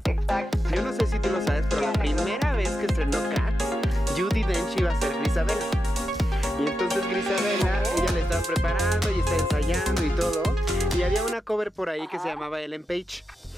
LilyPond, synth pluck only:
\new Staff \with { instrumentName = "Synth pluck" } { \time 4/4 \key f \minor \tempo 4 = 127 f'16 aes'16 r16 c''16 aes'16 f'16 aes'16 r16 c''16 aes'16 f'16 aes'16 c''16 r16 aes'16 f'16 | f'16 aes'16 r16 c''16 aes'16 f'16 aes'16 r16 c''16 aes'16 f'16 aes'16 c''16 r16 aes'16 f'16 | g'16 bes'16 r16 des''16 bes'16 g'16 bes'16 r16 des''16 bes'16 g'16 bes'16 des''16 r16 bes'16 g'16 | g'16 bes'16 r16 des''16 bes'16 g'16 bes'16 r16 des''16 bes'16 g''16 des''16 g''16 g'16 des'''16 des''16 |
f'16 aes'16 r16 c''16 aes'16 f'16 aes'16 r16 c''16 aes'16 f'16 aes'16 c''16 r16 aes'16 f'16 | f'16 aes'16 r16 c''16 aes'16 f'16 aes'16 r16 c''16 aes'16 f'16 aes'16 c''16 r16 aes'16 f'16 | }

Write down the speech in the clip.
Exacto. Yo no sé si tú lo sabes, pero ¿Qué la anécdota? primera vez que estrenó Cats, Judy Dench iba a ser Grisabela. Y entonces Grisabela, ella la estaban preparando y está ensayando y todo. Y había una cover por ahí que se llamaba Ellen Page.